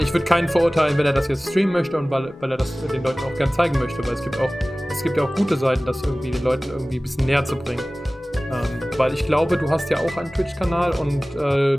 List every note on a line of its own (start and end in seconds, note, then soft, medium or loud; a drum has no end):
0.01 0.24 F#1 loud
0.01 0.85 F#3 soft
0.01 0.86 C#4 soft
0.01 0.94 E4 medium
0.01 0.88 E4 medium
0.01 0.94 G#4 medium
0.01 0.87 A4 medium
0.01 0.95 A4 medium
0.01 0.32 A4 medium
0.01 0.10 B4 medium
0.01 kick loud
0.01 closed hi-hat soft
0.01 shaker soft
0.09 0.98 C#5 medium
0.18 shaker medium
0.30 1.12 F#1 loud
0.30 0.34 C#5 loud
0.30 closed hi-hat medium
0.30 shaker medium
0.38 0.47 D5 medium
0.48 0.59 C#5 medium
0.48 shaker medium
0.59 0.86 B4 loud
0.59 closed hi-hat medium
0.59 shaker medium
0.76 cross-stick loud
0.76 shaker soft
0.87 1.16 F#3 medium
0.87 1.16 C#4 medium
0.87 1.15 E4 medium
0.87 1.14 A4 medium
0.87 1.17 C#5 medium
0.87 cross-stick loud
0.87 closed hi-hat medium
0.87 shaker medium
1.06 shaker medium
1.15 1.39 C#2 medium
1.15 1.44 C#4 soft
1.15 1.45 E4 soft
1.15 1.44 A4 medium
1.15 1.25 A4 medium
1.15 kick medium
1.15 closed hi-hat soft
1.15 shaker soft
1.34 shaker soft
1.43 2.29 E3 medium
1.43 2.58 E3 medium
1.43 2.59 B3 medium
1.43 2.30 D4 medium
1.43 2.60 D4 medium
1.43 2.30 F#4 medium
1.43 2.31 G#4 medium
1.43 1.99 G#4 medium
1.43 2.60 G#4 medium
1.43 2.31 B4 medium
2.58 3.06 A1 loud
2.58 3.16 A3 medium
2.58 3.44 C#4 medium
2.58 3.17 C#4 medium
2.58 3.45 E4 medium
2.58 3.17 E4 medium
2.58 3.45 G#4 medium
2.58 3.17 G#4 loud
2.58 3.46 B4 loud
2.58 kick loud
2.58 crash loud
2.77 shaker medium
2.89 2.97 A4 medium
2.89 closed hi-hat medium
2.89 shaker medium
3.05 cross-stick loud
3.05 shaker soft
3.16 3.40 G#1 medium
3.16 3.72 A3 medium
3.16 3.73 C#4 medium
3.16 3.74 E4 medium
3.16 3.74 G#4 medium
3.16 3.75 B4 medium
3.16 cross-stick medium
3.16 closed hi-hat medium
3.16 shaker medium
3.35 shaker soft
3.46 3.69 A1 medium
3.46 kick medium
3.46 closed hi-hat soft
3.46 shaker soft
3.64 shaker soft
3.73 3.97 A1 loud
3.73 4.60 A3 medium
3.73 4.59 C#4 medium
3.73 4.61 C#4 medium
3.73 4.59 E4 medium
3.73 4.61 E4 medium
3.73 4.60 G#4 medium
3.73 4.60 B4 medium
3.73 4.33 C#5 loud
3.73 kick medium
3.73 closed hi-hat medium
3.73 shaker medium
3.93 shaker soft
4.03 4.26 B1 medium
4.03 kick medium
4.03 cross-stick medium
4.03 closed hi-hat medium
4.03 shaker medium
4.20 shaker medium
4.31 4.55 A1 medium
4.31 4.92 D5 loud
4.31 cross-stick loud
4.31 closed hi-hat medium
4.31 shaker medium
4.49 shaker soft
4.59 4.84 G1 medium
4.59 5.45 G3 soft
4.59 5.53 D4 medium
4.59 5.47 D4 medium
4.59 5.48 F#4 medium
4.59 5.53 A4 medium
4.59 5.48 B4 medium
4.59 5.54 B4 medium
4.59 5.53 F#5 medium
4.59 kick loud
4.59 closed hi-hat soft
4.59 shaker soft
4.78 shaker medium
4.89 5.71 G1 loud
4.89 5.19 B4 loud
4.89 closed hi-hat medium
4.89 shaker medium
5.07 shaker medium
5.18 6.30 G4 medium
5.18 closed hi-hat medium
5.18 shaker medium
5.35 cross-stick loud
5.35 shaker soft
5.46 5.75 G3 medium
5.46 5.76 D4 medium
5.46 5.75 F#4 medium
5.46 5.74 B4 medium
5.46 cross-stick loud
5.46 closed hi-hat medium
5.46 shaker medium
5.65 shaker soft
5.75 5.99 D2 loud
5.75 6.03 D4 soft
5.75 6.04 F#4 soft
5.75 6.04 B4 medium
5.75 kick medium
5.75 closed hi-hat soft
5.75 shaker soft
5.93 shaker medium
6.03 6.27 D2 medium
6.03 7.18 G3 medium
6.03 6.90 D4 medium
6.03 7.20 D4 medium
6.03 6.90 F#4 medium
6.03 7.20 F#4 medium
6.03 6.91 A4 medium
6.03 7.21 B4 medium
6.03 6.91 C#5 loud
6.03 kick loud
6.03 closed hi-hat medium
6.03 shaker medium
6.22 shaker soft
6.33 6.92 C#2 medium
6.33 kick medium
6.33 cross-stick medium
6.33 closed hi-hat medium
6.33 shaker medium
6.50 shaker medium
6.62 cross-stick loud
6.62 closed hi-hat medium
6.62 shaker medium
6.79 shaker soft
6.91 7.14 F#1 medium
6.91 closed hi-hat soft
6.91 shaker soft
7.07 shaker medium
7.18 7.77 E1 loud
7.18 8.10 E3 medium
7.18 8.04 D4 medium
7.18 8.06 D4 medium
7.18 8.04 F#4 medium
7.18 8.05 G#4 medium
7.18 8.05 G#4 loud
7.18 8.05 C#5 loud
7.18 8.05 C#5 medium
7.18 kick loud
7.18 closed hi-hat medium
7.18 shaker medium
7.36 shaker medium
7.48 7.57 G#4 medium
7.48 closed hi-hat medium
7.48 shaker medium
7.65 cross-stick loud
7.65 shaker soft
7.77 8.05 F#1 medium
7.77 8.37 B4 medium
7.77 cross-stick loud
7.77 closed hi-hat medium
7.77 shaker medium
7.95 shaker medium
8.05 8.28 G#1 medium
8.05 8.34 D4 soft
8.05 8.34 G#4 soft
8.05 8.34 C#5 medium
8.05 kick medium
8.05 closed hi-hat soft
8.05 shaker medium
8.23 shaker medium
8.32 8.57 G#1 medium
8.32 9.22 E3 medium
8.32 9.19 D4 medium
8.32 9.21 D4 medium
8.32 9.19 F#4 medium
8.32 9.19 G#4 medium
8.32 9.21 G#4 medium
8.32 9.20 C#5 medium
8.32 kick loud
8.32 closed hi-hat medium
8.32 shaker medium
8.37 8.83 C#5 medium
8.37 9.21 C#5 medium
8.52 shaker soft
8.63 8.86 A1 medium
8.63 kick medium
8.63 cross-stick medium
8.63 closed hi-hat medium
8.63 shaker medium
8.80 8.92 B4 medium
8.80 shaker medium
8.92 9.15 G#1 loud
8.92 9.52 A4 loud
8.92 cross-stick loud
8.92 closed hi-hat medium
8.92 shaker medium
9.09 shaker soft
9.20 9.43 F#1 loud
9.20 10.06 F#3 medium
9.20 10.13 E4 medium
9.20 10.08 E4 medium
9.20 10.14 G#4 medium
9.20 10.14 A4 medium
9.20 10.08 A4 medium
9.20 10.09 C#5 medium
9.20 10.14 C#5 medium
9.20 kick loud
9.20 closed hi-hat soft
9.20 shaker soft
9.37 shaker medium
9.49 10.31 F#1 loud
9.49 9.78 C#5 loud
9.49 closed hi-hat medium
9.49 shaker medium
9.67 shaker medium
9.79 10.05 D5 medium
9.79 closed hi-hat medium
9.79 shaker medium
9.95 cross-stick loud
9.95 shaker soft
10.07 10.63 F#3 medium
10.07 10.65 E4 medium
10.07 10.67 A4 medium
10.07 10.67 C#5 medium
10.07 10.61 E5 loud
10.07 cross-stick loud
10.07 closed hi-hat medium
10.07 shaker medium
10.25 shaker medium
10.35 10.58 C#2 medium
10.35 kick medium
10.35 closed hi-hat soft
10.35 shaker medium
10.53 shaker medium
10.62 10.87 C#2 loud
10.62 11.56 F#3 medium
10.62 11.49 E4 medium
10.62 11.56 E4 medium
10.62 11.21 G#4 medium
10.62 11.22 A4 medium
10.62 11.20 C#5 medium
10.62 kick medium
10.62 closed hi-hat medium
10.62 shaker medium
10.67 11.56 A4 medium
10.67 11.56 C#5 medium
10.82 shaker soft
10.92 11.39 B1 medium
10.92 kick medium
10.92 cross-stick medium
10.92 closed hi-hat medium
10.92 shaker medium
11.10 shaker medium
11.22 11.38 G#4 medium
11.22 11.38 C#5 medium
11.22 cross-stick loud
11.22 closed hi-hat medium
11.22 shaker medium
11.38 11.56 C#5 medium
11.38 11.56 F#5 medium
11.38 shaker soft
11.50 11.56 G#1 medium
11.50 closed hi-hat soft
11.50 shaker soft